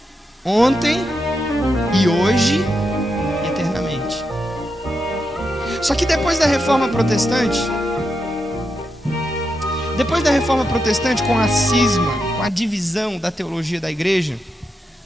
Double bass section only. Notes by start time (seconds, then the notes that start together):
0.57 A#1
1.11 D#2
1.50 D2
1.63 C2
1.76 A#1
1.89 G#1
2.15 G1
2.66 G#1
3.19 D#2
3.74 A#1
4.30 A#1
4.85 D#2
5.38 D2
5.90 C2
6.42 F2
6.94 A#1
7.45 A#1
7.98 D#2
8.52 A#1
9.07 D#2
11.15 G#1
12.21 A#1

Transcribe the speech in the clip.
ontem e hoje e eternamente. Só que depois da reforma protestante, depois da reforma protestante, com a cisma, com a divisão da teologia da igreja,